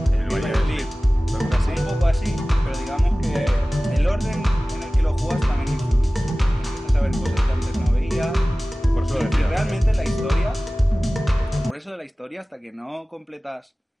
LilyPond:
<<
  \new Staff \with { instrumentName = "Analog synth pad" } { \time 4/4 \key e \minor \tempo 4 = 123 << { a''1~ | a''1~ | a''1~ | a''1 |
e''1~ | e''1 | } \\ { <b e' g'>1~ | <b e' g'>1~ | <b e' g'>1~ | <b e' g'>1~ |
<b e' g'>1~ | <b e' g'>1 | } >> }
  \new Staff \with { instrumentName = "Soft synth lead" } { \time 4/4 \key e \minor r8 g'16 r2 r8. b'16 r16 | r2 r8. d''16 r8 d''16 d''16 | r1 | r1 |
r8 g'16 r4 r16 e'16 r4. r16 | r8 g'16 g'16 r2. | }
  \new Staff \with { instrumentName = "Acid bass" } { \clef bass \time 4/4 \key e \minor e,8 e16 e16 e16 e,16 r8 e,16 e,16 e16 d16 e,16 e,16 d16 b,16 | e,8 e16 e16 e16 e,16 r8 e,16 e,16 e16 d16 e,16 e,16 d16 b,16 | e,8 e16 e16 e16 e,16 r8 e,16 e,16 e16 d16 e,16 e,16 d16 b,16 | e,8 e16 e16 e16 e,16 r8 e,16 e,16 e16 e,16 e,16 e,16 e,16 d,16 |
e,8 e16 e16 e16 e,16 r8 e,16 e,16 e16 d16 e,16 e,16 d16 b,16 | e,8 e16 e16 e16 e,16 r8 e,16 e,16 e16 d16 e,16 e,16 d16 b,16 | }
  \new DrumStaff \with { instrumentName = "Drums" } \drummode { \time 4/4 <hh bd>8 <hho toml>16 hh16 <hc hh bd>8 hho16 hh16 <hh bd>8 hho16 <hh ss toml>16 <hc hh bd>8 hho16 hh16 | <hh bd>16 hho16 <hho toml>16 hh16 <hc hh bd>8 hho16 hh16 <hh bd>16 toml16 <hho toml>16 <hh ss>16 <hc hh bd>8 hho16 <hh toml>16 | <hh bd>8 <hho toml>16 hh16 <hc hh bd>8 hho16 hh16 <hh bd>8 hho16 <hh ss toml>16 <hc hh bd>8 hho16 hh16 | <hh bd>16 hho16 <hho ss toml>16 hh16 <hc hh bd>8 <hc hho>16 hh16 <hh bd>16 toml16 <hho toml>16 <hh ss>16 <hc hh bd>8 hho16 <hh toml>16 |
<hh bd>8 <hho ss toml>16 hh16 <hc hh bd>8 hho16 <hh ss>16 <hh bd>8 hho16 <hh ss toml>16 <hc hh bd>16 ss16 hho16 hh16 | <hh bd>16 hho16 <hho ss toml>16 hh16 <hc hh bd>8 hho16 <hh ss>16 <hh bd>16 toml16 <hho toml>16 <hh ss>16 <hc hh bd>16 ss16 hho16 <hh toml>16 | }
>>